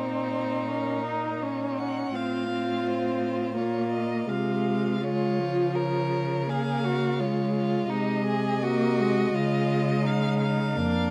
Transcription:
Already playing: cello A#2, viola C4, violin D#4 C5
0.68 viola C#4, violin A#4
1.06 viola D#4
1.43 viola C#4, violin C#5
1.78 violin F#5
2.15 cello A2, viola C4, violin F4 F5
2.51 viola C4
2.87 violin C5
3.56 cello A#2, viola A#3, violin F4 C#5
3.92 violin D#5
4.28 cello C3, viola G#3, violin F4 F5
5.02 cello C#3, viola G#3, violin F4 C#5
5.40 viola F3
5.75 violin A#4 C#5
6.49 viola A#3, violin G#4 F5
6.84 violin F#4
7.19 viola G#3, violin F4 C#5
7.54 violin F4
7.90 cello C3, viola G#3, violin D#4 D#5
8.26 violin G#4
8.63 viola A#3, violin F#4
9.00 viola G#3
9.35 cello C#3, viola G#3, violin F4
10.06 violin D#4 F5
10.41 violin F5
10.76 cello F2, viola A#3, violin D4

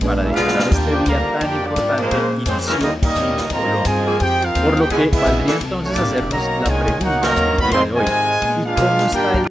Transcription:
0.01 upright bass A#1, grand piano G#3 B3 D4, steel-string acoustic guitar A#3 D4 G#4, kick, ride
0.05 steel-string acoustic guitar B4
0.23 trombone section G#3 D4 F4, trumpet section D4 G#4 B4 F5
0.36 upright bass B1, saxophone section G#3 B3 D4 F4, steel-string acoustic guitar A#3 D4 G#4 B4, snare, hi-hat pedal
0.48 snare
0.60 snare
0.71 upright bass D#2, steel-string acoustic guitar D#3 G3 D4 F4, trombone section A#3 D4 G4, trumpet section F4 A#4 D5 G5, kick, crash
0.92 saxophone section F3 D4 F4 G4
1.06 upright bass D2, trombone section D3 G3 A#3, steel-string acoustic guitar D#3 G3 D4 F4, trumpet section G4 D5 F5 A#5, kick, hi-hat pedal, ride
1.29 muted upright bass stroke
1.41 upright bass F2, steel-string acoustic guitar D#3 G3 D4 F4, trombone section A#3 D4 G4, trumpet section F4 A#4 D5 G5, kick, ride
1.63 trombone section G3 A#3 D4, trumpet section A#3 F4 G4 D5
1.76 upright bass G#2, steel-string acoustic guitar D#3 G3 D4 F4, kick, hi-hat pedal, ride
1.98 trombone section F3 G#3 A#3, trumpet section G#3 C#4 F4 C5, ride
2.11 upright bass A#2, saxophone section C#3 A#3 C4 G#4, steel-string acoustic guitar A#3 C#4 G#4 C5, kick, ride
2.46 upright bass F2, trombone section F3 G#3 C4, trumpet section G#3 C#4 F4 C5, steel-string acoustic guitar A#3 C#4 G#4 C5, kick, hi-hat pedal, ride
2.58 snare
2.67 saxophone section E3 C#4 D#4 A#4, trombone section F3 G#3 C#4, trumpet section G#3 C4 F4 C#5, snare, ride
2.80 upright bass D#2, steel-string acoustic guitar D#3 G3 C#4 E4, trombone section G3 A#3 D#4, trumpet section C#4 G4 A#4 D#5, kick, snare, ride
3.02 trombone section G3 A#3 D#4, trumpet section C#4 G4 A#4 D#5, kick, crash
3.15 upright bass E2, steel-string acoustic guitar D#3 G3 C#4 E4, hi-hat pedal
3.28 upright bass D#2
3.37 upright bass C#2, snare
3.50 upright bass G#2, trombone section D#3 F3 A#3, steel-string acoustic guitar G#3 C4 F4 A#4, trumpet section F4 C5 D#5 A#5, kick, ride
3.85 upright bass G2, trombone section D#3 F3 G#4, steel-string acoustic guitar G#3 C4 F4 A#4, trumpet section F4 C5 D#5 G#5, kick, hi-hat pedal, ride
4.07 saxophone section F3 A#3 C4 G#4
4.20 upright bass F2, steel-string acoustic guitar G#3 C4 F4 A#4, trumpet section D#4 G#4 C5 G5, trombone section G4, kick, ride
4.42 trombone section F3 C4 F4, trumpet section D#4 A#4 C5 F5, ride
4.55 upright bass D#2, steel-string acoustic guitar G#3 C4 F4 A#4, kick, hi-hat pedal, ride
4.77 trumpet section D#4 G#4 C5 G5, trombone section G4, ride
4.90 upright bass C#2, trombone section B2 E3 G#3, steel-string acoustic guitar C#3 B3 E4 G#4, saxophone section E3 B3 C#4 G#4, trumpet section E4 B4 C#5 G#5, kick, ride
5.12 trombone section G#3 B3 E4, trumpet section C#4 G#4 B4 E5, kick, crash
5.26 upright bass A#1, steel-string acoustic guitar C#3 B3 E4 G#4, hi-hat pedal
5.47 saxophone section E3 A#3 D4 A4, snare, ride
5.61 upright bass C2, steel-string acoustic guitar C3 A#3 E4 A4, kick, ride
5.83 trombone section G3 A#3 D4, trumpet section A#3 E4 G4 D5
5.96 upright bass A1, steel-string acoustic guitar C3 A#3 E4 A4, kick, hi-hat pedal, ride
6.07 upright bass G1
6.18 upright bass E1, ride
6.31 upright bass B1, steel-string acoustic guitar B2 D#3 A#3 C#4, trombone section D#3 F#3 A#3, trumpet section F#4 C#5 D#5 A#5, kick, ride
6.65 upright bass C2, trombone section A#2 D#3 G#3, steel-string acoustic guitar B2 D#3 A#3 C#4, trumpet section F#4 C#5 D#5 G#5, kick, hi-hat pedal, ride
6.88 kick, ride
7.01 upright bass C#2, steel-string acoustic guitar B2 D#3 A#3 C#4, trombone section A#3 D#4 F#4, trumpet section C#5 F#5, kick, ride
7.05 trumpet section D#4 A#4
7.21 saxophone section B2 D#3 C#4 A#4, trombone section D#3 F#3 A#3, trumpet section C#5, snare, ride
7.26 trumpet section F#4 D#5 A#5
7.36 upright bass D#2, steel-string acoustic guitar B2 D#3 A#3 C#4, hi-hat pedal
7.58 trombone section D#3 F#3 B3, trumpet section F#4 C#5 D#5 B5, kick, ride
7.71 upright bass F2, steel-string acoustic guitar F2 D#3 G#3 C4, trombone section D#3 G#3 C4, trumpet section G#4 D#5 F5 C6, kick, ride
7.95 trombone section C3 D#3 G#3, trumpet section F4 C5 D#5 G#5
8.06 steel-string acoustic guitar F2 D#3 G#3 C4, upright bass G#2, kick, hi-hat pedal, ride
8.41 steel-string acoustic guitar A#2 G#3 B3 D4, upright bass A#2, kick, ride
8.65 trombone section G#3 D4 F4, trumpet section D4 G#4 B4 F5
8.75 steel-string acoustic guitar A#2 G#3 B3 D4, upright bass B2, saxophone section D3 A#3 B3 G#4, kick, hi-hat pedal, ride
8.99 snare, ride
9.11 upright bass G2, steel-string acoustic guitar D#3 G3 D4 F4, trombone section A#3 D4 G4, trumpet section F4 A#4 D5 G5, kick, ride
9.34 kick

